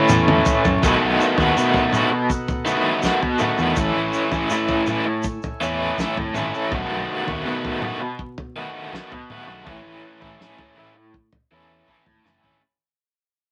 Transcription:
Already playing: overdriven electric guitar A2 E3 A3 C#4 E4, harmonium A3 E4 C#5 G#5
0.09 fingered electric bass E2, mid tom, shaker
0.28 mid tom
0.45 floor tom, shaker
0.65 fingered electric bass F#2, floor tom, shaker
0.83 fingered electric bass B1, overdriven electric guitar B2 D#3 A3 B3 F#4, harmonium D#4 A4 B4 F#5, kick, floor tom, shaker
1.03 fingered electric bass B1
1.21 shaker
1.38 fingered electric bass D#2, overdriven electric guitar B3 F#4, floor tom, shaker
1.42 overdriven electric guitar A3
1.56 overdriven electric guitar B2 D#3 A3 B3 F#4, fingered electric bass B2, shaker
1.74 floor tom, shaker
1.93 overdriven electric guitar D#3 A3 B3 F#4, mid tom, shaker
2.11 muted overdriven electric guitar stroke
2.30 kick, shaker
2.48 floor tom, shaker
2.65 overdriven electric guitar D#3 A3 B3 F#4, shaker
3.03 overdriven electric guitar B2 D#3 A3 B3 F#4, kick, snare, shaker
3.22 muted overdriven electric guitar stroke, floor tom
3.39 overdriven electric guitar D#3 A3 B3 F#4, mid tom, shaker
3.58 fingered electric bass E2, overdriven electric guitar A3 B3 F#4, shaker
3.76 fingered electric bass A1, overdriven electric guitar A2 E3 A3 C#4 E4, harmonium E4 C#5 G#5, kick, floor tom, shaker
3.95 fingered electric bass A1
4.13 shaker
4.31 fingered electric bass A1, overdriven electric guitar A3 C#4 E4, floor tom, shaker
4.50 fingered electric bass A2, overdriven electric guitar A2 E3 A3 C#4 E4, shaker
4.68 floor tom, shaker
4.87 overdriven electric guitar E3 A3 C#4 E4, mid tom, shaker
5.06 muted overdriven electric guitar stroke
5.23 kick, shaker
5.42 floor tom, shaker
5.60 fingered electric bass E2, overdriven electric guitar E3 A3 C#4 E4, shaker
5.97 overdriven electric guitar A2 E3 A3 C#4 E4, kick, snare, shaker
6.16 fingered electric bass G#1, muted overdriven electric guitar stroke, floor tom
6.34 fingered electric bass G#1, overdriven electric guitar E3 A3 C#4 E4, mid tom, shaker
6.53 overdriven electric guitar A3 C#4 E4, shaker
6.71 fingered electric bass B1, overdriven electric guitar B2 D#3 A3 B3 F#4, kick, floor tom
6.90 fingered electric bass B1
7.27 fingered electric bass D#2, overdriven electric guitar A3 B3 F#4, floor tom
7.45 fingered electric bass B2, overdriven electric guitar B2 D#3 A3 B3 F#4
7.65 floor tom
7.82 overdriven electric guitar D#3 A3 B3 F#4, mid tom
8.01 muted overdriven electric guitar stroke
8.19 kick
8.38 floor tom
8.56 overdriven electric guitar D#3 A3 B3 F#4
8.92 overdriven electric guitar B2 D#3 A3 B3 F#4, kick, snare
9.12 muted overdriven electric guitar stroke, floor tom
9.30 overdriven electric guitar D#3 A3 B3 F#4, mid tom
9.47 fingered electric bass B1, overdriven electric guitar A3 B3 F#4
9.67 fingered electric bass A1, overdriven electric guitar A2 E3 A3 C#4 E4, kick, floor tom
9.85 fingered electric bass A1
10.22 fingered electric bass A1, overdriven electric guitar A3 C#4 E4, floor tom
10.39 overdriven electric guitar A2 E3 A3 C#4 E4, fingered electric bass A2, snare
10.58 floor tom
10.76 overdriven electric guitar E3 A3 C#4 E4
10.95 muted overdriven electric guitar stroke
11.14 kick
11.32 floor tom
11.51 fingered electric bass E2, overdriven electric guitar E3 A3 C#4 E4
11.87 overdriven electric guitar A2 E3 A3 C#4 E4, kick
12.06 fingered electric bass G#1, muted overdriven electric guitar stroke, floor tom
12.24 fingered electric bass F#1, overdriven electric guitar E3 A3 C#4 E4, snare
12.42 fingered electric bass G#1, overdriven electric guitar A3 C#4 E4, floor tom

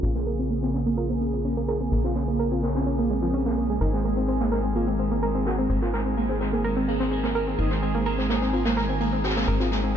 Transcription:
0.03 analog synth bass A#1, analog polysynth C#3 A#3 G#4, synth arpeggio sound C#4, analog synth lead F4, ride
0.15 analog synth lead A#3, synth arpeggio sound A#3, snare
0.27 analog synth lead A#3, synth arpeggio sound A#4, ride
0.39 analog synth lead A#3, synth arpeggio sound C4
0.49 synth arpeggio sound A#3, ride
0.62 analog synth lead A#3, synth arpeggio sound C4, snare
0.74 analog synth lead A#3, synth arpeggio sound C#4, snare, ride
0.86 analog synth lead A#3, synth arpeggio sound A#3
0.97 analog synth lead F4, synth arpeggio sound A#4, ride
1.09 analog synth lead A#3, synth arpeggio sound C4, ride
1.21 analog synth lead A#3, synth arpeggio sound A#3, ride
1.33 synth arpeggio sound C4, ride
1.44 analog synth lead A#3, synth arpeggio sound C#4, ride
1.57 analog synth lead A#3, synth arpeggio sound A#3
1.68 analog synth lead G#4, synth arpeggio sound A#4, snare, ride
1.80 analog synth lead A#3, synth arpeggio sound C4
1.92 analog synth bass A#1, analog synth lead A#3, synth arpeggio sound A#3, ride
2.04 synth arpeggio sound C4, analog synth lead F4, snare
2.15 analog synth lead A#3, synth arpeggio sound C#4, snare, ride
2.28 analog synth lead A#3, synth arpeggio sound A#3, ride
2.39 analog synth lead A#3, synth arpeggio sound A#4, ride
2.51 synth arpeggio sound C4, analog synth lead F4
2.63 analog synth lead A#3, synth arpeggio sound A#3, snare, ride
2.75 synth arpeggio sound C4, analog synth lead C#4, snare, ride
2.86 analog synth lead A#3, synth arpeggio sound C#4, ride
2.99 analog synth lead A#3, synth arpeggio sound A#3
3.10 synth arpeggio sound G#3, analog synth lead C4, open hi-hat
3.22 synth arpeggio sound F3, snare
3.34 synth arpeggio sound C#4, ride
3.46 synth arpeggio sound A#3, snare
3.57 synth arpeggio sound A#3, ride
3.70 synth arpeggio sound G#3
3.81 analog synth bass G#1, analog polysynth D#3 C4 G#4, analog synth lead D#4, synth arpeggio sound A#4, ride
3.93 analog synth lead G#3, synth arpeggio sound C4, snare
4.04 analog synth lead G#3, synth arpeggio sound A#3, ride
4.17 analog synth lead G#3, synth arpeggio sound C4
4.28 synth arpeggio sound C4, ride
4.40 analog synth lead G#3, synth arpeggio sound A#3, snare
4.52 analog synth lead G#3, synth arpeggio sound A#4, snare, ride
4.64 analog synth lead G#3, synth arpeggio sound C4
4.75 synth arpeggio sound A#3, analog synth lead F4, ride
4.87 analog synth lead G#3, synth arpeggio sound C4, ride
4.99 analog synth lead G#3, synth arpeggio sound C4, ride
5.11 synth arpeggio sound A#3, ride
5.22 analog synth lead G#3, synth arpeggio sound A#4, ride
5.35 analog synth lead G#3, synth arpeggio sound C4
5.46 synth arpeggio sound A#3, analog synth lead F#4, snare, ride
5.58 analog synth lead G#3, synth arpeggio sound C4
5.70 analog synth bass G#1, analog synth lead G#3, synth arpeggio sound C4, ride
5.82 synth arpeggio sound A#3, analog synth lead F4, snare
5.93 analog synth lead G#3, synth arpeggio sound A#4, snare, ride
6.05 analog synth lead G#3, synth arpeggio sound C4, ride
6.17 analog synth lead G#3, synth arpeggio sound A#3, ride
6.29 synth arpeggio sound C4, analog synth lead G#4
6.40 analog synth lead G#3, synth arpeggio sound C4, snare, ride
6.53 synth arpeggio sound A#3, analog synth lead G#4
6.64 analog synth lead G#3, synth arpeggio sound A#4, ride
6.77 analog synth lead G#3, synth arpeggio sound C4
6.88 synth arpeggio sound A#3, analog synth lead G#4, open hi-hat
7.00 synth arpeggio sound C4, snare
7.11 synth arpeggio sound C4, ride
7.24 synth arpeggio sound A#3, snare
7.35 synth arpeggio sound A#4, ride
7.47 synth arpeggio sound C4
7.58 analog synth bass G#1, analog polysynth D#3 C4 G#4, synth arpeggio sound A#3, analog synth lead D#4, ride
7.70 analog synth lead G#3, synth arpeggio sound C4, snare
7.82 analog synth lead G#3, synth arpeggio sound C4, ride
7.95 analog synth lead G#3, synth arpeggio sound A#3
8.05 synth arpeggio sound A#4, ride
8.18 analog synth lead G#3, synth arpeggio sound C4, snare
8.29 analog synth lead G#3, synth arpeggio sound A#3, snare, ride
8.42 analog synth lead G#3, synth arpeggio sound C4, snare
8.53 synth arpeggio sound C4, analog synth lead F4, ride
8.65 analog synth lead G#3, synth arpeggio sound A#3, snare, ride
8.77 analog synth lead G#3, synth arpeggio sound A#4, snare
8.88 synth arpeggio sound C4, ride
9.00 analog synth lead G#3, synth arpeggio sound A#3, ride
9.13 analog synth lead G#3, synth arpeggio sound C4
9.24 synth arpeggio sound C4, analog synth lead F#4, snare, ride
9.30 snare, ride
9.36 analog synth lead G#3, synth arpeggio sound A#3, snare, ride
9.42 snare, ride
9.48 analog synth bass G#1, analog synth lead G#3, synth arpeggio sound A#4, ride
9.60 synth arpeggio sound C4, analog synth lead F4, snare
9.71 analog synth lead G#3, synth arpeggio sound A#3, snare, ride
9.84 analog synth lead G#3, synth arpeggio sound C4, ride

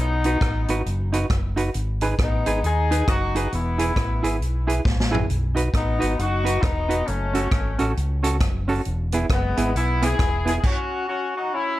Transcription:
Already playing: fingered electric bass B1
0.00 horn section B3 D#4
0.24 clean electric guitar D#4 F#4 B4, closed hi-hat
0.41 fingered electric bass A1, kick, cross-stick, closed hi-hat
0.68 fingered electric bass G#1, clean electric guitar D#4 F#4 B4, closed hi-hat
0.86 fingered electric bass F#1, closed hi-hat
1.13 clean electric guitar D#4 F#4 B4, closed hi-hat
1.30 fingered electric bass F#1, muted clean electric guitar stroke, kick, cross-stick, closed hi-hat
1.56 clean electric guitar D#4 F#4 B4, closed hi-hat
1.74 fingered electric bass G#1, closed hi-hat
2.01 clean electric guitar D#4 G#4 B4, closed hi-hat
2.19 fingered electric bass A1, horn section B3 D#4, kick, cross-stick, closed hi-hat
2.46 fingered electric bass G#1, clean electric guitar D#4 G#4 B4, closed hi-hat
2.63 fingered electric bass D#2, horn section D#4 G#4, closed hi-hat
2.91 clean electric guitar D#4 G#4 B4, closed hi-hat
3.08 fingered electric bass F#1, horn section D#4 F#4, muted clean electric guitar stroke, kick, cross-stick, closed hi-hat
3.35 clean electric guitar D#4 G#4 B4, closed hi-hat
3.52 fingered electric bass E1, horn section B3 E4, closed hi-hat
3.78 clean electric guitar E4 G#4 B4, closed hi-hat
3.96 fingered electric bass A1, kick, cross-stick, closed hi-hat
4.23 fingered electric bass G#1, clean electric guitar E4 G#4 B4, closed hi-hat
4.41 fingered electric bass B1, closed hi-hat
4.67 clean electric guitar E4 G#4 B4, closed hi-hat
4.85 fingered electric bass A1, muted clean electric guitar stroke, kick, snare
5.00 snare
5.11 clean electric guitar E4 G#4 B4, floor tom
5.30 fingered electric bass B1, closed hi-hat
5.55 clean electric guitar D#4 F#4 B4, closed hi-hat
5.74 fingered electric bass A1, horn section B3 D#4, kick, cross-stick, closed hi-hat
5.99 fingered electric bass G#1, clean electric guitar D#4 F#4 B4, closed hi-hat
6.19 fingered electric bass F#1, horn section D#4 F#4, closed hi-hat
6.44 clean electric guitar D#4 F#4 B4, closed hi-hat
6.62 fingered electric bass E1, horn section B3 D#4, muted clean electric guitar stroke, kick, cross-stick, closed hi-hat
6.89 clean electric guitar D#4 F#4 B4, closed hi-hat
7.06 fingered electric bass F#1, horn section A3 C#4, closed hi-hat
7.34 clean electric guitar C#4 F#4 A4, closed hi-hat
7.51 fingered electric bass G#1, kick, cross-stick, closed hi-hat
7.79 fingered electric bass A1, clean electric guitar C#4 F#4 A4, closed hi-hat
7.97 fingered electric bass C#2, closed hi-hat
8.23 clean electric guitar C#4 F#4 A4, closed hi-hat
8.40 fingered electric bass F#1, muted clean electric guitar stroke, kick, cross-stick, closed hi-hat
8.68 clean electric guitar C#4 F#4 A4, open hi-hat
8.85 fingered electric bass E1, closed hi-hat
9.12 clean electric guitar B3 E4 G#4, closed hi-hat
9.30 fingered electric bass F#1, horn section G#3 B3, kick, cross-stick, closed hi-hat
9.57 fingered electric bass G#1, clean electric guitar B3 E4 G#4, closed hi-hat
9.75 fingered electric bass B1, horn section B3 E4, closed hi-hat
10.02 clean electric guitar B3 E4 G#4, horn section E4 G#4, closed hi-hat
10.19 fingered electric bass E1, muted clean electric guitar stroke, kick, cross-stick, closed hi-hat
10.45 clean electric guitar B3 E4 G#4, horn section E4 G#4, closed hi-hat
10.60 horn section G#4, kick
10.64 horn section C#4 F#4, crash
11.08 horn section C#4 F#4
11.36 horn section D#4 F#4
11.54 horn section C#4 E4

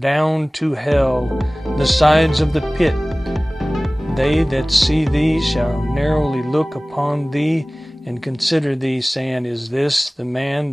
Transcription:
0.92 analog synth bass A1, fm electric piano G3 B3 C4 E4 A4, synth arpeggio sound A4, string machine G5, analog synth pad G5 B5 C6, kick
1.16 synth arpeggio sound A4
1.31 fm electric piano G3 B3 C4 E4 A4
1.41 synth arpeggio sound A5, kick
1.55 synth arpeggio sound A4
1.65 fm electric piano G3 B3 C4 E4 A4, synth arpeggio sound A5, muted conga
1.80 digital synth lead C5
1.89 analog synth bass D2, digital synth lead C5, analog synth pad E5 F5, kick
2.04 fm electric piano F3 A3 C4 D4 A4, muted conga
2.13 digital synth lead A4, synth arpeggio sound A5, high conga
2.28 digital synth lead A4, synth arpeggio sound A4, muted conga, low conga
2.38 fm electric piano F3 A3 C4 D4 A4, synth arpeggio sound A4, kick
2.53 low conga
2.63 analog synth bass F1, synth arpeggio sound E4, digital synth lead G4, analog synth pad G5 A5
2.87 fm electric piano F3 A3 C4 E4 G4, digital synth lead G4, synth arpeggio sound A4, kick
3.11 synth arpeggio sound A4, kick
3.26 fm electric piano F3 A3 C4 E4 G4
3.36 synth arpeggio sound A5, kick
3.50 synth arpeggio sound A4
3.60 analog synth bass G1, fm electric piano F3 A3 B3 D4 G4, analog synth pad F5 B5, synth arpeggio sound A5, muted conga, low conga
3.75 digital synth lead A4, high conga
3.85 kick
3.99 fm electric piano F3 A3 B3 D4 G4
4.09 synth arpeggio sound A5, high conga
4.23 digital synth lead G4, synth arpeggio sound A4, low conga
4.33 fm electric piano F3 A3 B3 D4 G4, digital synth lead G4, synth arpeggio sound A4, kick
4.48 muted conga
4.57 synth arpeggio sound E4, low conga
4.73 muted conga
4.82 analog synth bass A1, fm electric piano E3 A3 B3 C4 G4, synth arpeggio sound A4, analog synth pad G5 B5, kick
5.06 analog synth bass A1, fm electric piano E3 A3 B3 C4 G4, synth arpeggio sound A4, kick

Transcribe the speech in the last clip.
down to hell, the sides of the pit, they that see thee shall narrowly look upon thee and consider thee, saying, Is this the man